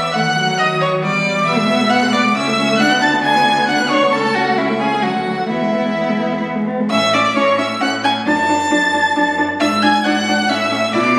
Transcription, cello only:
Already playing: E2
0.14 D#2
0.58 D#3
1.02 E2
1.47 B2
2.36 C#2
2.79 D2
4.12 C#2
5.03 D2
5.49 E2
6.91 A2
7.36 A2
7.81 A2
8.26 F#2
8.71 F#2
9.15 F#2
9.60 G#2
10.04 G#2
10.49 A2
10.95 B2

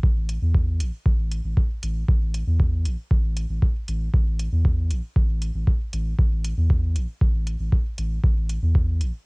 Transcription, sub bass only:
0.03 A1
0.42 E2
0.80 A1
1.06 A1
1.44 A1
1.83 A1
2.08 A1
2.47 E2
2.85 A1
3.11 A1
3.50 A1
3.88 A1
4.14 A1
4.52 E2
4.91 A1
5.16 A1
5.55 A1
5.93 A1
6.19 A1
6.57 E2
6.96 A1
7.21 A1
7.60 A1
7.98 A1
8.24 A1
8.62 E2
9.01 A1

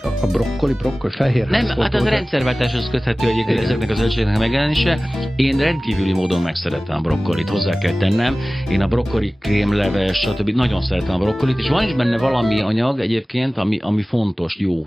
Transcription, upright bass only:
0.05 G1
1.22 C2
2.39 B1
3.57 C#2
3.97 G#1
4.36 A#1
4.75 C2
5.92 F2
7.09 G2
8.27 C2
9.45 G1
10.62 C2
11.02 D2
11.40 C2
11.79 B1

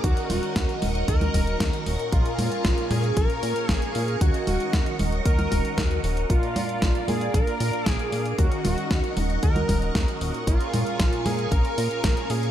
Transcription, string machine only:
Already playing: A#4
0.04 D#5 F#5 C#6
2.13 F5 G#5
4.21 D#5 F#5
6.30 D5 F5 D6
8.39 D#5 F#5 C#6
10.47 A#4 F5 G#5 C#6

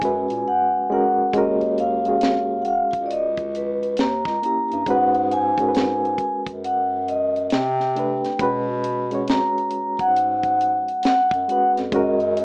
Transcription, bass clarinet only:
0.02 F#2
0.29 A#2
1.34 D#2
2.67 C#2
2.94 C#2
3.99 D#2
4.26 C#2
4.71 G2
4.87 G#2
6.19 F#2
6.47 F#2
7.52 C3
8.40 B2
9.73 G#2
10.00 G#2
11.05 F#2
11.32 F#2
11.77 F2
11.93 F#2

